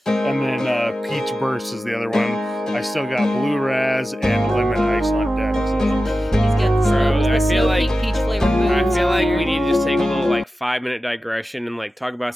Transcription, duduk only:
X:1
M:4/4
L:1/8
Q:1/4=115
K:Abmix
V:1 name="Duduk"
z8 | z8 | B, G F E C3 z | B, G F E3 z2 |
B, G F E D3 z |]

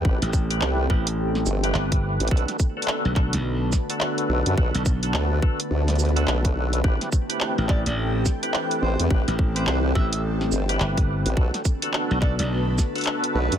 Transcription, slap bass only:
X:1
M:4/4
L:1/16
Q:"Swing 16ths" 1/4=106
K:Ador
V:1 name="Slap bass" clef=bass
z A,,,3 z2 A,,,4 z2 G,,,3 z | z4 z B,,,2 B,,,3 z6 | z B,,,3 z12 | z4 z A,,,2 A,,,3 z6 |
z A,,,3 z2 A,,,4 z2 G,,,3 z | z4 z B,,,2 B,,,3 z6 |]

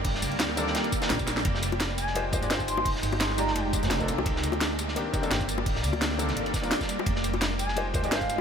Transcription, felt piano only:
X:1
M:4/4
L:1/16
Q:"Swing 16ths" 1/4=171
K:Fdor
V:1 name="Felt piano"
z6 [E,B,CD=A]4 z [E,B,CDF] z4 | z8 [A,EFGc]2 [A,EFGc] [A,EFGd] [A,EFGc]2 z2 | z6 [A,EFGd]4 [A,EFGd]3 [B,CDE=A]3- | [B,CDE=A]8 [E,B,CDG]2 [E,B,CDG] [E,B,CDA] [E,B,CDG]2 z2 |
z6 [E,B,CD=A]4 z [E,B,CDF] z4 | z8 [A,EFGc]2 [A,EFGc] [A,EFGd] [A,EFGc]2 z2 |]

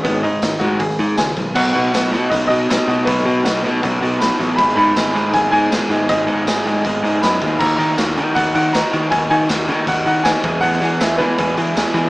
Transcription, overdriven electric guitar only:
X:1
M:4/4
L:1/8
Q:1/4=159
K:B
V:1 name="Overdriven electric guitar"
[G,,D,G,] [G,,D,] [G,,D,] [G,,D,G,] [G,,D,] [G,,D,] [G,,D,] [G,,D,] | [B,,F,B,DF] [B,,F,B,DF] [B,,F,B,DF] [B,,F,B,DF] [B,,F,B,DF] [B,,F,B,DF] [B,,F,B,DF] [B,,F,B,DF] | [B,,F,B,DF] [B,,F,B,DF] [B,,F,B,DF] [B,,F,B,DF] [B,,F,B,DF] [B,,F,B,DF] [B,,F,B,DF] [B,,F,B,DF] | [G,,D,G,B,DG] [G,,D,G,B,DG] [G,,D,G,B,DG] [G,,D,G,B,DG] [G,,D,G,B,DG] [G,,D,G,B,DG] [G,,D,G,B,DG] [G,,D,G,B,DG] |
[G,,D,G,B,DG] [G,,D,G,B,DG] [G,,D,G,B,DG] [G,,D,G,B,DG] [G,,D,G,B,DG] [G,,D,G,B,DG] [G,,D,G,B,DG] [G,,D,G,B,DG] | [D,A,DF] [D,A,DF] [D,A,DF] [D,A,DF] [D,A,DF] [D,A,DF] [D,A,DF] [D,A,DF] | [D,A,DF] [D,A,DF] [D,A,DF] [D,A,DF] [D,A,DF] [D,A,DF] [D,A,DF] [E,,B,,E,G,B,G] | [E,,B,,E,G,B,G] [E,,B,,E,G,B,G] [E,,B,,E,G,B,G] [E,,B,,E,G,B,G] [E,,B,,E,G,B,G] [E,,B,,E,G,B,G] [E,,B,,E,G,B,G] [E,,B,,E,G,B,G] |]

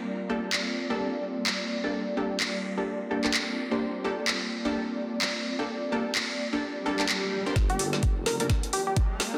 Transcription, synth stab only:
X:1
M:4/4
L:1/16
Q:"Swing 16ths" 1/4=128
K:Gm
V:1 name="Synth stab"
z2 [B,DGA] z4 [B,DGA]8 [B,DGA] | z2 [B,DGA] z4 [B,DGA] z2 [B,DGA] [B,DGA] z3 [B,DGc]- | [B,DGc]2 [B,DGA] z4 [B,DGA]8 [B,DGA] | z2 [B,DGA] z4 [B,DGA] z2 [B,DGA] [B,DGA] z3 [B,DGc]- |
[B,DGc]2 [B,DGA] z4 [B,DGA]8 [B,DGA] |]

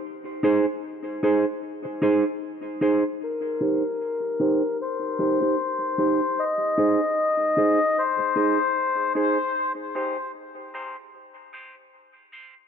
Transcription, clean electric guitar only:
X:1
M:4/4
L:1/16
Q:"Swing 16ths" 1/4=76
K:Cm
V:1 name="Clean electric guitar"
z2 [EAc] z3 [EAc] z3 [EAc] z3 [EAc] z | z2 [EGc] z3 [EGc] z3 [EGc] [EGc] z2 [EGc] z | z2 [EAc] z3 [EAc] z3 [EAc] z3 [EAc] z | z2 [EGc] z3 [EGc] z3 [EGc] z3 [EGc] z |]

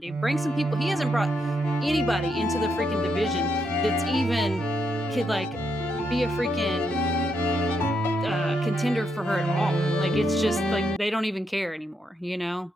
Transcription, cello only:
X:1
M:2/4
L:1/8
Q:1/4=132
K:Dm
V:1 name="Cello" clef=bass
D,2 D,2 | D,2 D,2 | D,,2 E,,2 | F,,2 E,,2 |
F,,2 G,,2 | A,,3 z | D,,2 D,,2 | F,,2 E,,2 |
F,,2 A,,2 | D,3 z | D,4 | F,,2 E,,2 |]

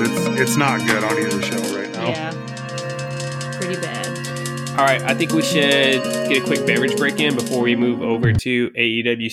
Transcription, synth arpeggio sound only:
X:1
M:4/4
L:1/16
Q:"Swing 16ths" 1/4=143
K:Bbm
V:1 name="Synth arpeggio sound"
C F, B, B B, z B, B, B, z B B, A, z B, C | z16 | z16 | B, z B, C F, B, B B, z B, B, B, z B, C F, |
B, B B, z B, B, B, z B, C B, D B, B, B, z |]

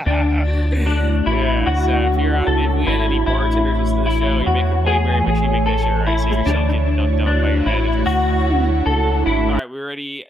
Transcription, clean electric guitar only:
X:1
M:4/4
L:1/8
Q:1/4=75
K:Dlyd
V:1 name="Clean electric guitar"
D2 D E F2 A E | E2 E F G2 A E | D2 D E F2 A E |]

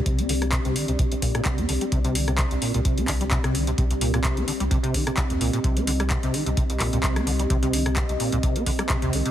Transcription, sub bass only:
X:1
M:4/4
L:1/16
Q:"Swing 16ths" 1/4=129
K:Cm
V:1 name="Sub bass" clef=bass
C,,4- C,, C,, z C,, z4 z E,, C,, z | C,,4- C,, C,, z C,, z C,,4 C,,3 | C,,4- C,, C,, z C,, z4 z E,, C,, z | C,,4- C,, C,, z C,, z C,, z C,,4- C,, |
C,,4- C,, C,, z C,, z4 z E,, C,, z |]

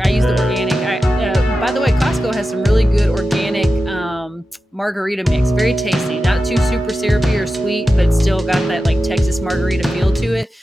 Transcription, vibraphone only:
X:1
M:4/4
L:1/8
Q:"Swing 16ths" 1/4=92
K:Alyd
V:1 name="Vibraphone"
[B,FAd]3 [B,FAd]4 [B,FAd] | [A,EGc]2 [A,EGc]2 z4 | [B,FAd]3 [B,FAd]4 [B,FAd] | [A,EGc]2 [A,EGc]4- [A,EGc] z |]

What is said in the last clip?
I use the Uh. organic. I uh, by the way, Costco has some really good organic um, margarita mix. Very tasty. Not too super syrupy or sweet, but still got that like Texas margarita feel to it.